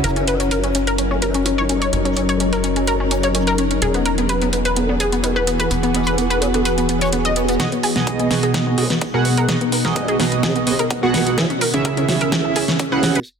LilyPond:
<<
  \new Staff \with { instrumentName = "Analog polysynth" } { \time 4/4 \key b \major \tempo 4 = 127 r1 | r1 | r1 | r1 |
<b, b fis' gis' dis''>16 r8 <b, b fis' gis' dis''>8. <b, b fis' gis' dis''>4 <b, b fis' gis' dis''>16 r8 <b, b fis' gis' fis''>8. | <b, b fis' gis' dis''>16 r8 <b, b fis' gis' dis''>8. <b, b fis' gis' dis''>4 <b, b fis' gis' dis''>16 r8 <b, b fis' gis' fis''>8. | <cis cis' e' gis' e''>16 r8 <cis cis' e' gis' e''>8. <cis cis' e' gis' e''>4 <cis cis' e' gis' e''>16 r8 <cis cis' e' gis' fis''>8. | }
  \new Staff \with { instrumentName = "Ambient pad" } { \time 4/4 \key b \major << { ais'1~ | ais'1 | gis'1~ | gis'1 |
gis'1 | ais'1 | gis'1 | } \\ { <fis cis' dis'>1~ | <fis cis' dis'>1 | <e b fis'>1~ | <e b fis'>1 |
<b, b dis'>1~ | <b, b dis'>1 | <cis cis' e'>1 | } >> }
  \new Staff \with { instrumentName = "Synth arpeggio sound" } { \time 4/4 \key b \major ais'16 cis'16 b'16 cis'16 ais'16 cis'16 cis'16 ais'16 cis'16 cis'16 ais'16 cis'16 cis'16 cis''16 cis'16 cis''16 | cis'16 cis'16 cis'16 cis''16 cis'16 ais'16 cis'16 cis'16 ais'16 cis'16 cis'16 cis''16 cis'16 ais'16 cis'16 cis'16 | gis'16 b16 ais'16 b16 b'16 b16 b16 b'16 b16 b16 gis'16 b16 b16 b'16 b16 b'16 | b16 b16 b16 b'16 b16 b'16 b16 b16 b'16 b16 b16 cis''16 b16 dis''16 b16 b16 |
fis'16 b16 gis'16 b16 gis'16 b16 b16 gis'16 b16 b16 fis'16 b16 b16 ais'16 b16 ais'16 | b16 b16 b16 ais'16 b16 gis'16 b16 b16 gis'16 b16 b16 ais'16 b16 fis'16 b16 b16 | gis'16 cis'16 ais'16 cis'16 ais'16 cis'16 cis'16 ais'16 cis'16 cis'16 gis'16 cis'16 cis'16 b'16 cis'16 b'16 | }
  \new Staff \with { instrumentName = "Analog synth bass" } { \clef bass \time 4/4 \key b \major fis,,1 | fis,,1 | e,,1 | e,,1 |
r1 | r1 | r1 | }
  \new DrumStaff \with { instrumentName = "Drums" } \drummode { \time 4/4 hh16 hh16 hh16 hh16 hh16 hh16 hh16 hh16 hh8 hh16 hh16 hh8 hh16 hh16 | hh16 hh16 hh16 hh16 hh16 hh16 hh16 hh16 hh8 hh16 hh16 hh16 hh16 hh16 hh16 | hh16 hh16 hh16 hh16 hh16 hh16 hh16 hh16 hh8 hh16 hh16 hh8 hh16 hh16 | hh16 hh16 hh16 hh16 hh16 hh16 hh16 hh16 hh16 hh16 hh16 hh16 hh16 hh16 hh16 hh16 |
<hh bd sn>16 hh16 hho16 <hh sn>16 <hh bd>16 hh16 <hho bd sn>16 hh16 <hh bd sn>8 hho16 <hh sn>16 <hh bd>8 hho16 hh16 | <hh bd sn>16 hh16 hho16 sn16 <hh bd>16 hh16 <hho bd sn>16 hh16 <hh bd sn>16 hh16 hho16 hh16 <hh bd>8 <hho sn>16 hh16 | <hh bd sn>16 hh16 hho16 hh16 <hh bd>16 hh16 <hho bd sn>16 hh16 <hh bd sn>8 hho16 <hh sn>16 <hh bd>8 <hho sn>16 hh16 | }
>>